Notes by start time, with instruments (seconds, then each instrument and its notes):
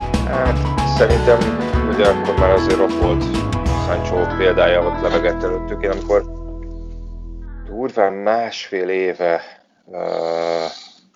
Already playing: upright bass E1
0.00 clean electric guitar E2 B2, steel-string acoustic guitar E3 G#3 B3 E4, upright piano G#5 B5, snare
0.13 upright bass B1, clean electric guitar E2 C#3, steel-string acoustic guitar E3 G#3 B3 E4, upright piano E5 G#5 B5, kick, snare, hi-hat pedal
0.32 clean electric guitar E2 C#3, steel-string acoustic guitar E3 G#3 B3 E4, upright piano E5 G#5 C#6, snare
0.45 upright bass C#2, clean electric guitar E2 D3, steel-string acoustic guitar E2 B2 E3 G#3 B3 E4, upright piano E5 G#5 B5, kick, snare
0.55 snare
0.64 clean electric guitar E2 D3 B5, steel-string acoustic guitar E3 G#3 B3 E4, upright piano E5 G#5 C#6, snare
0.77 upright bass C#2, clean electric guitar E2 C#3 G#5, steel-string acoustic guitar E3 G#3 B3 E4, upright piano E5 G#5 B5, kick, snare, hi-hat pedal
0.96 clean electric guitar E2 C#3 E5, steel-string acoustic guitar E3 G#3 B3 E4, upright piano E5 G#5 B5, snare
1.08 upright bass B1, clean electric guitar B2 F#3 A4 D5, steel-string acoustic guitar B2 D#3 A3 B3 F#4, upright piano D#5 F#5 B5, kick, snare, crash
1.27 steel-string acoustic guitar B3 F#4, clean electric guitar A4 D5, upright piano D#5 F#5 B5, snare
1.31 steel-string acoustic guitar A3
1.39 upright bass D#2, clean electric guitar B2 G#3 A4 D5, steel-string acoustic guitar D#3 A3, upright piano D#5 F#5 B5, snare, hi-hat pedal
1.44 steel-string acoustic guitar B3 F#4
1.59 clean electric guitar B2 G#3 F#4 B4, steel-string acoustic guitar B3 F#4, upright piano D#5 F#5 B5, snare
1.63 steel-string acoustic guitar A3
1.67 snare
1.72 upright bass D#2, clean electric guitar B2 A3 F#4 B4, steel-string acoustic guitar B2 D#3 A3 B3 F#4, upright piano D#5 F#5 B5, kick, snare
1.91 steel-string acoustic guitar B3 F#4, clean electric guitar F#4 B4, upright piano D#5 F#5 G#5, snare
1.95 steel-string acoustic guitar A3
2.05 upright bass F#2, clean electric guitar B2 G#3 F#4 A4, steel-string acoustic guitar D#3 A3 B3 F#4, upright piano D#5 F#5 C#6, snare, hi-hat pedal
2.24 clean electric guitar B2 G#3 F#4 A4, steel-string acoustic guitar A3 B3 F#4, upright piano D#5 F#5 B5, snare
2.37 upright bass E1, clean electric guitar E2 B2 E4 A4, steel-string acoustic guitar E2 B2 E3 G#3 B3 E4, upright piano E5 G#5 B5, kick, snare
2.57 steel-string acoustic guitar E3 G#3 B3 E4, clean electric guitar E4, upright piano E5 G#5 B5, snare
2.70 upright bass E2, clean electric guitar E2 C#3, steel-string acoustic guitar E3 G#3 B3 E4, upright piano E5 G#5 B5, snare, hi-hat pedal
2.88 clean electric guitar E2 C#3, steel-string acoustic guitar E3 G#3 B3 E4, upright piano E5 G#5 B5, snare
2.96 snare
3.02 upright bass C#2, steel-string acoustic guitar E2 B2 E3 G#3 B3 E4, clean electric guitar E2 D3, upright piano E5 G#5 B5, kick, snare
3.20 upright bass B1, steel-string acoustic guitar E3 G#3 B3 E4, upright piano E5 G#5 B5, snare
3.33 upright bass G#1, clean electric guitar E2 C#3, steel-string acoustic guitar E3 G#3 B3 E4, upright piano E5 G#5 B5, snare, hi-hat pedal
3.52 upright bass E1, clean electric guitar E2 C#3, steel-string acoustic guitar E3 G#3 B3 E4, upright piano E5 G#5 B5, floor tom
3.63 upright bass E1, steel-string acoustic guitar E2 B2 E3, clean electric guitar E3 G#3 B3, upright piano E5 G#5, kick, crash
3.68 steel-string acoustic guitar G#3 B3 E4, clean electric guitar E4 G#4, upright piano B5
4.17 clean electric guitar D4
4.30 clean electric guitar E4
4.82 clean electric guitar D4
4.94 clean electric guitar E4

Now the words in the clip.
Hát szerintem ugye akkor már azért ott volt Sancho példája, ott lebegett előttük. Én amikor durván másfél éve uh,